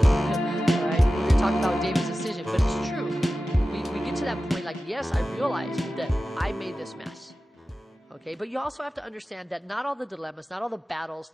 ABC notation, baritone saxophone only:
X:1
M:4/4
L:1/16
Q:"Swing 16ths" 1/4=94
K:Dm
V:1 name="Baritone saxophone" clef=bass
D,,2 z4 D,,6 z3 A,, | D,,2 z4 D,,6 z3 E,, | A,,2 z4 A,,6 z3 E,, | A,,2 z4 A,,6 z3 E,, |]